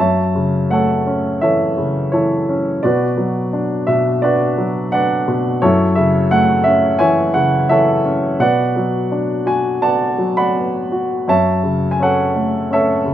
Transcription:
0.00 2.79 F#2 soft
0.00 0.71 C#5 soft
0.00 1.39 E5 soft
0.00 0.73 A5 medium
0.35 1.73 C#3 soft
0.70 2.08 A3 soft
0.70 1.42 A4 soft
0.70 1.42 C#5 soft
0.70 1.38 F#5 medium
1.07 2.44 C#4 soft
1.41 2.12 E3 soft
1.41 2.12 A4 soft
1.41 2.10 C#5 soft
1.41 2.15 E5 medium
1.77 2.80 C#3 soft
2.12 2.81 E3 soft
2.12 2.79 E4 soft
2.12 2.80 A4 soft
2.12 2.85 C#5 soft
2.49 2.83 C#4 soft
2.83 3.86 B2 soft
2.83 4.20 F#4 soft
2.83 4.20 B4 soft
2.83 3.91 D5 medium
3.17 4.54 F#3 soft
3.53 4.22 D4 soft
3.87 5.24 B2 soft
3.87 4.24 E5 medium
4.22 4.91 D4 soft
4.22 5.59 F#4 soft
4.22 4.93 B4 soft
4.22 4.93 D5 medium
4.58 5.59 F#3 soft
4.92 5.60 D4 soft
4.92 5.59 B4 soft
4.92 5.59 D5 soft
4.92 5.41 F#5 medium
5.28 5.61 B2 soft
5.62 8.36 F#2 medium
5.62 6.97 E4 medium
5.62 6.97 A4 medium
5.62 5.98 C#5 medium
5.95 7.31 C#3 soft
5.95 6.32 E5 medium
6.31 7.66 A3 soft
6.31 6.64 F#5 medium
6.64 8.01 C#4 soft
6.64 6.97 E5 medium
6.99 7.68 E3 soft
6.99 7.69 C#5 medium
6.99 7.68 E5 soft
6.99 7.35 G#5 medium
7.34 8.37 C#3 soft
7.34 7.70 F#5 medium
7.69 8.38 E3 soft
7.69 8.37 A4 soft
7.69 8.37 C#5 soft
7.69 8.42 E5 medium
8.05 8.39 C#4 soft
8.40 11.25 B2 soft
8.40 9.79 B4 soft
8.40 9.79 D5 medium
8.40 9.50 F#5 medium
8.76 10.15 F#3 soft
9.12 10.52 D4 soft
9.46 10.89 F#4 soft
9.46 9.84 G#5 medium
9.82 10.54 B3 soft
9.82 10.36 D5 soft
9.82 10.36 F#5 soft
9.82 10.39 A5 medium
10.18 11.25 F#3 soft
10.37 11.25 D5 soft
10.37 11.25 F#5 soft
10.37 10.89 B5 medium
10.56 11.27 B3 soft
10.92 11.27 F#4 soft
11.28 13.14 F#2 soft
11.28 12.01 C#5 soft
11.28 12.68 E5 medium
11.28 11.90 A5 medium
11.63 13.02 C#3 soft
11.91 12.00 G#5 soft
12.00 12.69 C#4 soft
12.00 12.72 A4 soft
12.00 12.72 C#5 soft
12.00 12.75 F#5 medium
12.36 13.14 A3 soft
12.71 13.14 C#4 soft
12.71 13.14 A4 soft
12.71 13.14 C#5 soft
12.71 13.14 E5 medium
13.05 13.14 C#3 soft

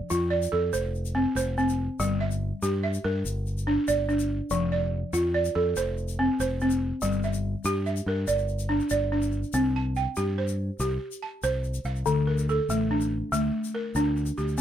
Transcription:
0.00 0.29 D5 medium
0.10 0.46 F2 medium
0.10 0.53 F4 medium
0.10 shaker medium
0.30 0.94 D5 medium
0.42 shaker medium
0.52 0.70 F2 medium
0.52 0.94 A4 medium
0.73 1.25 F1 medium
0.73 1.35 C5 medium
0.73 shaker medium
0.95 shaker soft
1.05 shaker soft
1.15 1.57 C4 medium
1.35 1.88 F1 loud
1.35 1.99 C5 medium
1.35 shaker medium
1.58 2.00 C4 medium
1.58 shaker soft
1.69 shaker soft
1.99 2.51 G1 loud
1.99 2.42 G3 medium
1.99 shaker medium
2.21 2.82 E5 medium
2.31 shaker soft
2.62 2.97 G2 medium
2.62 3.04 G4 medium
2.62 shaker medium
2.83 3.46 E5 medium
2.94 shaker medium
3.04 3.22 G2 loud
3.04 3.46 A#4 medium
3.24 3.77 G1 medium
3.24 shaker medium
3.46 shaker soft
3.58 shaker soft
3.67 4.08 D4 medium
3.88 4.40 G1 medium
3.88 4.51 D5 medium
3.88 shaker medium
4.09 4.51 D4 medium
4.09 shaker soft
4.19 shaker medium
4.50 5.03 F1 loud
4.50 4.93 F3 medium
4.50 shaker medium
4.72 5.33 D5 medium
5.13 5.48 F2 loud
5.13 5.55 F4 medium
5.13 shaker medium
5.34 5.97 D5 medium
5.45 shaker medium
5.55 5.73 F2 medium
5.55 5.97 A4 medium
5.76 6.28 F1 medium
5.76 6.39 C5 medium
5.76 shaker medium
5.97 shaker soft
6.08 shaker soft
6.19 6.60 C4 medium
6.39 6.91 F1 medium
6.39 7.03 C5 medium
6.39 shaker medium
6.61 7.03 C4 medium
6.61 shaker soft
6.70 shaker soft
7.02 7.54 G1 loud
7.02 7.44 G3 medium
7.02 shaker medium
7.12 shaker soft
7.23 7.85 E5 medium
7.23 shaker soft
7.33 shaker medium
7.64 7.99 G2 loud
7.64 8.07 G4 medium
7.64 shaker medium
7.86 8.49 E5 medium
7.86 shaker soft
7.97 shaker medium
8.06 8.24 G2 loud
8.06 8.50 A#4 medium
8.27 8.80 G1 medium
8.27 8.90 D5 medium
8.27 shaker medium
8.38 shaker soft
8.48 shaker soft
8.59 shaker soft
8.69 9.11 D4 medium
8.80 shaker soft
8.90 9.43 G1 medium
8.90 9.54 D5 medium
8.90 shaker medium
9.12 9.54 D4 medium
9.22 shaker soft
9.32 shaker soft
9.43 shaker soft
9.53 10.06 C2 medium
9.53 9.96 C4 medium
9.53 shaker medium
9.76 10.39 A5 medium
9.96 10.59 G5 medium
9.96 shaker soft
10.16 10.69 G2 medium
10.16 10.59 G4 medium
10.16 shaker medium
10.38 11.01 C5 medium
10.48 shaker soft
10.79 10.97 C2 medium
10.79 11.22 G4 medium
10.79 shaker medium
11.12 shaker soft
11.22 11.85 A5 medium
11.43 11.78 C2 medium
11.43 11.85 C5 medium
11.43 shaker medium
11.64 shaker soft
11.74 shaker soft
11.85 12.02 C2 medium
11.85 12.27 F5 medium
11.85 shaker soft
11.96 shaker soft
12.06 12.59 D2 medium
12.06 12.48 D3 medium
12.06 shaker medium
12.27 12.90 A#4 medium
12.38 shaker soft
12.49 13.12 A4 medium
12.49 shaker soft
12.69 13.21 A1 medium
12.69 13.12 A3 medium
12.69 shaker medium
12.91 13.54 D4 medium
13.01 shaker medium
13.32 13.49 D2 medium
13.32 13.74 A3 medium
13.32 shaker medium
13.64 shaker soft
13.74 14.37 A#4 medium
13.95 14.30 D2 medium
13.95 14.38 D4 medium
13.95 shaker medium
14.16 shaker soft
14.26 shaker soft
14.38 14.55 D2 medium
14.38 14.61 G4 medium
14.38 shaker soft
14.48 shaker soft

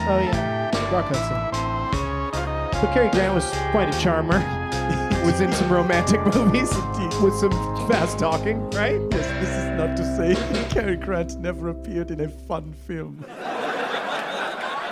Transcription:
0.00 0.23 E2 medium
0.00 1.52 A2 medium
0.00 0.71 D3 medium
0.00 0.27 A#4 loud
0.27 0.33 A4 medium
0.33 0.63 A2 medium
0.33 1.92 A3 medium
0.33 0.70 G4 medium
0.33 kick medium
0.33 closed hi-hat medium
0.72 1.03 G1 medium
0.72 1.52 D3 medium
0.72 1.10 D4 medium
0.72 snare medium
0.72 closed hi-hat medium
1.13 1.43 A1 medium
1.13 1.92 E3 medium
1.13 1.50 E4 medium
1.13 closed hi-hat medium
1.52 1.82 A1 medium
1.52 1.92 D3 medium
1.52 1.93 C4 medium
1.52 closed hi-hat medium
1.93 2.23 C#2 medium
1.93 3.92 C#3 medium
1.93 2.29 C#4 medium
1.93 kick loud
1.93 closed hi-hat medium
2.33 2.63 C#2 medium
2.33 3.12 F3 medium
2.33 2.39 D#4 medium
2.33 closed hi-hat medium
2.37 2.44 F4 medium
2.47 2.73 D#4 medium
2.72 3.02 C#2 medium
2.72 4.32 C#4 medium
2.72 3.14 F4 medium
2.72 kick medium
2.72 closed hi-hat medium
3.12 3.43 C#2 medium
3.12 3.90 F3 medium
3.12 3.19 G4 medium
3.12 3.24 G#4 medium
3.12 snare medium
3.12 closed hi-hat medium
3.29 3.99 G4 medium
3.52 3.83 C#2 medium
3.52 5.91 G#3 medium
3.52 closed hi-hat medium
3.91 4.23 D#2 medium
3.91 4.31 F3 medium
3.91 closed hi-hat medium
4.32 4.63 F1 medium
4.32 6.32 F2 medium
4.32 kick loud
4.32 closed hi-hat medium
4.36 5.16 G#4 medium
4.72 5.03 C2 medium
4.72 5.51 F3 medium
4.72 closed hi-hat medium
5.11 5.42 F2 medium
5.11 7.51 C4 medium
5.11 5.96 G4 medium
5.11 kick medium
5.11 closed hi-hat medium
5.51 5.83 D2 medium
5.51 6.31 F3 medium
5.51 snare medium
5.51 closed hi-hat medium
5.92 6.23 F1 medium
5.92 6.72 G#3 medium
5.92 6.76 D4 medium
5.92 closed hi-hat medium
6.32 6.63 A#1 medium
6.32 6.72 F3 medium
6.32 closed hi-hat medium
6.72 7.03 G#1 medium
6.72 8.72 G#2 medium
6.72 8.30 C4 medium
6.72 kick medium
6.72 closed hi-hat medium
7.11 7.43 G#1 medium
7.11 7.90 G#3 medium
7.11 closed hi-hat medium
7.52 7.83 G#1 medium
7.52 9.13 D#4 medium
7.52 kick medium
7.52 closed hi-hat medium
7.91 8.23 G#1 medium
7.91 8.70 G#3 medium
7.91 snare medium
7.91 closed hi-hat medium
8.31 8.62 G#1 medium
8.31 9.12 C4 medium
8.31 closed hi-hat soft
8.71 9.03 G#1 medium
8.71 9.12 G#3 soft
8.71 closed hi-hat soft
9.11 13.00 C2 medium
9.11 13.03 C3 medium
9.11 13.04 G3 medium
9.11 13.04 C4 medium
9.11 12.29 E4 medium
9.11 13.05 E4 medium
9.11 kick medium
9.11 crash medium
9.15 13.05 G4 medium
10.33 snare soft
10.53 snare medium
10.72 kick medium

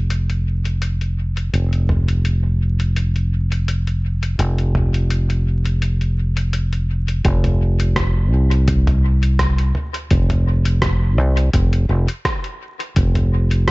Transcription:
0.00 1.50 F1 medium
0.10 closed hi-hat soft
0.30 closed hi-hat soft
0.65 closed hi-hat soft
0.82 closed hi-hat soft
1.01 closed hi-hat soft
1.37 closed hi-hat soft
1.53 4.36 F1 medium
1.53 closed hi-hat soft
1.73 closed hi-hat soft
1.89 mid tom medium
2.08 closed hi-hat soft
2.25 closed hi-hat soft
2.80 closed hi-hat soft
2.96 closed hi-hat soft
3.16 closed hi-hat soft
3.52 closed hi-hat soft
3.68 closed hi-hat soft
3.87 closed hi-hat soft
4.23 closed hi-hat soft
4.39 7.21 F1 medium
4.39 closed hi-hat soft
4.58 closed hi-hat soft
4.75 mid tom medium
4.94 closed hi-hat soft
5.10 closed hi-hat soft
5.30 closed hi-hat soft
5.65 closed hi-hat soft
5.82 closed hi-hat soft
6.01 closed hi-hat soft
6.37 closed hi-hat soft
6.53 closed hi-hat soft
6.73 closed hi-hat soft
7.08 closed hi-hat soft
7.25 8.32 F1 medium
7.25 kick loud
7.25 closed hi-hat medium
7.44 closed hi-hat soft
7.44 mid tom medium
7.80 closed hi-hat soft
7.96 kick loud
7.96 cross-stick medium
7.96 closed hi-hat medium
8.32 9.72 C2 medium
8.51 closed hi-hat soft
8.68 kick loud
8.68 closed hi-hat medium
8.87 closed hi-hat soft
8.87 mid tom medium
9.23 closed hi-hat soft
9.39 kick loud
9.39 cross-stick medium
9.39 closed hi-hat medium
9.58 closed hi-hat soft
9.75 mid tom medium
9.94 closed hi-hat soft
10.11 11.18 F1 medium
10.11 kick loud
10.11 closed hi-hat medium
10.30 closed hi-hat soft
10.30 mid tom medium
10.65 closed hi-hat soft
10.82 kick loud
10.82 cross-stick medium
10.82 closed hi-hat medium
11.18 11.50 C2 medium
11.37 closed hi-hat soft
11.53 11.85 F1 medium
11.53 kick loud
11.53 closed hi-hat medium
11.73 closed hi-hat soft
11.89 12.06 F1 medium
12.08 closed hi-hat soft
12.25 kick loud
12.25 cross-stick medium
12.25 closed hi-hat medium
12.44 closed hi-hat soft
12.80 closed hi-hat soft
12.96 13.71 F1 loud
12.96 kick loud
12.96 closed hi-hat medium
13.15 closed hi-hat soft
13.15 mid tom medium
13.51 closed hi-hat soft

